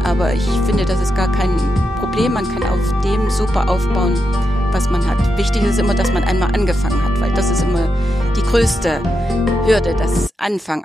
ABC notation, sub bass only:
X:1
M:4/4
L:1/8
Q:"Swing 16ths" 1/4=70
K:Gm
V:1 name="Sub bass" clef=bass
G,,,4 D,,,2 G,,,2 | G,,,8 | G,,,4 D,,, F,,,2 G,,, |]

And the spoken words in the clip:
Aber ich finde, das ist gar kein Problem. Man kann auf dem super aufbauen, was man hat. Wichtig ist immer, dass man einmal angefangen hat, weil das ist immer die größte Hürde, das Anfang.